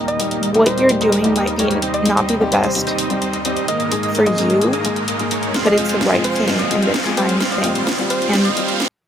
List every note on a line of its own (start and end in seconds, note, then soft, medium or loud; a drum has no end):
0.00 3.65 D#2 medium
0.00 1.80 A#2 medium
0.00 0.28 G3 medium
0.00 3.65 G3 medium
0.00 0.28 A#3 medium
0.00 0.28 D#4 medium
0.00 0.28 A#4 medium
0.00 0.28 D#5 loud
0.00 riser medium
0.08 0.26 D#5 medium
0.08 closed hi-hat soft
0.19 0.34 G3 medium
0.19 0.35 A#3 medium
0.19 0.35 D#4 medium
0.19 0.35 G4 loud
0.19 open hi-hat loud
0.31 0.48 G3 medium
0.31 0.48 A#3 medium
0.31 0.48 D#4 medium
0.31 0.48 A#4 medium
0.31 0.48 D#5 medium
0.31 closed hi-hat soft
0.43 closed hi-hat medium
0.54 0.86 G3 medium
0.54 0.87 A#3 medium
0.54 0.87 D#4 medium
0.54 0.87 G4 loud
0.54 closed hi-hat soft
0.66 0.83 G3 medium
0.66 0.83 A#3 medium
0.66 0.83 D#4 medium
0.66 0.83 A#4 medium
0.66 1.13 C5 medium
0.66 0.83 D#5 medium
0.66 open hi-hat loud
0.78 closed hi-hat medium
0.89 1.21 G3 medium
0.89 1.21 A#3 medium
0.89 1.22 D#4 medium
0.89 1.22 G4 medium
0.89 closed hi-hat medium
1.01 1.33 G3 medium
1.01 1.33 A#3 medium
1.01 1.33 D#4 medium
1.01 1.33 A#4 medium
1.01 1.33 D#5 medium
1.01 closed hi-hat soft
1.12 open hi-hat loud
1.24 1.33 G3 medium
1.24 1.34 A#3 medium
1.24 1.34 D#4 medium
1.24 1.34 G4 loud
1.24 closed hi-hat medium
1.36 1.52 G3 medium
1.36 1.52 A#3 medium
1.36 1.52 D#4 medium
1.36 1.52 A#4 medium
1.36 1.52 D#5 medium
1.36 closed hi-hat medium
1.47 closed hi-hat soft
1.59 1.74 G3 medium
1.59 1.80 G3 medium
1.59 1.74 A#3 medium
1.59 1.80 A#3 medium
1.59 1.80 D#4 medium
1.59 1.74 D#4 medium
1.59 1.74 G4 medium
1.59 1.80 A#4 medium
1.59 1.80 C#5 loud
1.59 open hi-hat loud
1.71 closed hi-hat medium
1.82 3.66 C3 medium
1.82 2.14 G3 medium
1.82 2.14 C4 medium
1.82 2.14 D#4 medium
1.82 2.14 C5 medium
1.82 2.14 D#5 loud
1.82 closed hi-hat medium
1.94 2.12 D#5 medium
1.94 closed hi-hat soft
2.05 2.20 G3 medium
2.05 2.21 C4 medium
2.05 2.21 D#4 medium
2.05 2.21 G4 medium
2.05 open hi-hat loud
2.17 2.34 G3 medium
2.17 2.34 C4 medium
2.17 2.34 D#4 medium
2.17 2.34 C5 medium
2.17 2.34 D#5 medium
2.17 closed hi-hat soft
2.29 closed hi-hat medium
2.40 2.72 G3 medium
2.40 2.73 C4 medium
2.40 2.73 D#4 medium
2.40 2.73 G4 loud
2.52 2.69 G3 medium
2.52 2.69 C4 medium
2.52 2.69 D#4 medium
2.52 2.70 C5 medium
2.52 2.69 C5 medium
2.52 2.69 D#5 medium
2.52 open hi-hat loud
2.64 closed hi-hat medium
2.75 3.07 G3 medium
2.75 3.07 C4 medium
2.75 3.08 D#4 medium
2.75 3.08 G4 medium
2.75 closed hi-hat medium
2.87 3.19 G3 medium
2.87 3.19 C4 medium
2.87 3.19 D#4 medium
2.87 3.19 C5 medium
2.87 3.19 D#5 medium
2.87 closed hi-hat soft
2.98 open hi-hat loud
3.10 3.19 G3 medium
3.10 3.20 C4 medium
3.10 3.20 D#4 medium
3.10 3.20 G4 loud
3.10 closed hi-hat soft
3.22 3.38 G3 medium
3.22 3.38 C4 medium
3.22 3.38 D#4 medium
3.22 3.38 C5 medium
3.22 3.38 D#5 medium
3.22 closed hi-hat medium
3.33 closed hi-hat soft
3.45 3.60 G3 medium
3.45 3.66 G3 medium
3.45 3.60 C4 medium
3.45 3.66 C4 medium
3.45 3.66 D#4 medium
3.45 3.60 D#4 medium
3.45 3.60 G4 medium
3.45 3.66 C5 medium
3.45 3.66 D#5 loud
3.45 open hi-hat loud
3.57 closed hi-hat soft
3.68 5.53 G#2 medium
3.68 5.53 D#3 medium
3.68 4.01 G#3 medium
3.68 5.53 A#3 medium
3.68 4.01 A#3 medium
3.68 4.01 D#4 medium
3.68 4.01 A#4 medium
3.68 3.87 D#5 medium
3.68 4.01 D#5 loud
3.68 closed hi-hat medium
3.80 closed hi-hat soft
3.91 4.06 G#2 medium
3.91 4.06 G#3 medium
3.91 4.07 A#3 medium
3.91 4.07 D#4 medium
3.91 4.07 G#4 loud
3.91 3.99 D#5 medium
3.91 open hi-hat loud
4.03 4.20 G#3 medium
4.03 4.20 A#3 medium
4.03 4.20 D#4 medium
4.03 4.20 A#4 medium
4.03 4.20 D#5 loud
4.03 4.11 D#5 medium
4.03 closed hi-hat soft
4.15 closed hi-hat medium
4.26 4.58 G#2 medium
4.26 4.59 G#3 medium
4.26 4.59 A#3 medium
4.26 4.59 D#4 medium
4.26 4.59 G#4 loud
4.26 4.73 D#5 medium
4.26 closed hi-hat soft
4.38 4.55 G#3 medium
4.38 4.55 A#3 medium
4.38 4.55 D#4 medium
4.38 4.55 A#4 medium
4.38 4.55 D#5 medium
4.38 open hi-hat loud
4.50 closed hi-hat soft
4.61 4.82 G#2 medium
4.61 4.82 G#3 medium
4.61 4.82 A#3 medium
4.61 4.83 D#4 medium
4.61 4.83 G#4 medium
4.61 closed hi-hat medium
4.73 5.05 G#3 medium
4.73 5.05 A#3 medium
4.73 5.05 D#4 medium
4.73 5.05 A#4 medium
4.73 5.05 D#5 medium
4.73 closed hi-hat soft
4.84 4.94 G#2 medium
4.84 4.94 G#3 medium
4.84 4.94 A#3 medium
4.84 4.94 D#4 medium
4.84 4.94 G#4 medium
4.84 open hi-hat loud
4.96 closed hi-hat soft
5.08 5.25 G#3 medium
5.08 5.25 A#3 medium
5.08 5.25 D#4 medium
5.08 5.25 A#4 medium
5.08 5.25 D#5 medium
5.08 closed hi-hat medium
5.19 5.53 G#2 medium
5.19 5.53 G#3 medium
5.19 5.53 A#3 medium
5.19 5.53 D#4 medium
5.19 5.53 G#4 medium
5.19 closed hi-hat soft
5.31 5.52 G#3 medium
5.31 5.52 A#3 medium
5.31 5.52 D#4 medium
5.31 5.52 A#4 medium
5.31 5.52 C#5 loud
5.31 open hi-hat loud
5.43 closed hi-hat soft
5.54 7.39 F2 medium
5.54 7.39 C3 medium
5.54 7.39 G#3 medium
5.54 5.87 G#3 medium
5.54 5.87 C4 medium
5.54 5.87 F4 medium
5.54 5.87 C5 medium
5.54 5.87 F5 medium
5.54 snare soft
5.54 closed hi-hat medium
5.66 5.84 D#5 medium
5.66 closed hi-hat soft
5.77 5.92 G#3 medium
5.77 5.93 C4 medium
5.77 5.93 F4 medium
5.77 5.93 G#4 medium
5.77 open hi-hat loud
5.89 6.06 G#3 medium
5.89 6.06 C4 medium
5.89 6.06 F4 medium
5.89 6.06 C5 medium
5.89 6.06 F5 medium
5.89 closed hi-hat soft
6.01 snare medium
6.01 closed hi-hat medium
6.12 6.44 G#3 medium
6.12 6.45 C4 medium
6.12 6.45 F4 medium
6.12 6.45 G#4 medium
6.24 6.41 G#3 medium
6.24 6.41 C4 medium
6.24 6.41 F4 medium
6.24 6.43 C5 medium
6.24 6.41 C5 medium
6.24 6.41 F5 medium
6.24 open hi-hat loud
6.36 closed hi-hat soft
6.48 6.80 G#3 medium
6.48 6.80 C4 medium
6.48 6.80 F4 medium
6.48 6.80 C5 medium
6.48 6.80 F5 loud
6.48 snare medium
6.48 closed hi-hat medium
6.59 6.77 D#5 medium
6.59 closed hi-hat soft
6.70 6.85 G#3 medium
6.70 6.86 C4 medium
6.70 6.86 F4 medium
6.70 6.86 G#4 medium
6.70 open hi-hat loud
6.82 6.99 G#3 medium
6.82 6.99 C4 medium
6.82 6.99 F4 medium
6.82 6.99 C5 medium
6.82 6.99 F5 medium
6.82 closed hi-hat soft
6.94 snare medium
6.94 closed hi-hat medium
7.05 7.37 G#3 medium
7.05 7.38 C4 medium
7.05 7.38 F4 medium
7.05 7.38 G#4 loud
7.05 closed hi-hat soft
7.17 7.34 G#3 medium
7.17 7.34 C4 medium
7.17 7.34 F4 medium
7.17 7.35 C5 medium
7.17 7.34 C5 medium
7.17 7.34 F5 medium
7.17 open hi-hat loud
7.29 closed hi-hat soft
7.40 8.88 D#2 medium
7.40 8.88 A#2 medium
7.40 8.88 G3 medium
7.40 7.73 G3 medium
7.40 7.73 C4 medium
7.40 7.73 F4 medium
7.40 7.73 C5 medium
7.40 7.73 F5 loud
7.40 snare medium
7.40 closed hi-hat medium
7.52 7.70 D#5 medium
7.52 closed hi-hat soft
7.63 7.78 G3 medium
7.63 7.79 C4 medium
7.63 7.79 F4 medium
7.63 7.79 G4 loud
7.63 open hi-hat loud
7.75 7.92 G3 medium
7.75 7.92 C4 medium
7.75 7.92 F4 medium
7.75 7.92 C5 medium
7.75 7.92 F5 medium
7.75 closed hi-hat medium
7.87 snare medium
7.87 closed hi-hat medium
7.98 8.31 G3 medium
7.98 8.31 C4 medium
7.98 8.31 F4 medium
7.98 8.31 G4 loud
7.98 closed hi-hat soft
8.10 8.27 G3 medium
8.10 8.27 C4 medium
8.10 8.27 F4 medium
8.10 8.28 C5 medium
8.10 8.27 C5 medium
8.10 8.27 F5 medium
8.10 open hi-hat loud
8.22 closed hi-hat medium
8.33 8.66 G3 medium
8.33 8.66 C4 medium
8.33 8.66 F4 medium
8.33 8.66 C5 medium
8.33 8.66 F5 loud
8.33 snare medium
8.33 closed hi-hat medium
8.45 8.63 D#5 medium
8.45 closed hi-hat soft
8.56 8.71 G3 medium
8.56 8.72 C4 medium
8.56 8.72 F4 medium
8.56 8.72 G4 loud
8.56 open hi-hat loud
8.68 8.85 G3 medium
8.68 8.85 C4 medium
8.68 8.85 F4 medium
8.68 8.85 C5 medium
8.68 8.85 F5 loud
8.68 closed hi-hat medium
8.80 snare medium
8.80 closed hi-hat medium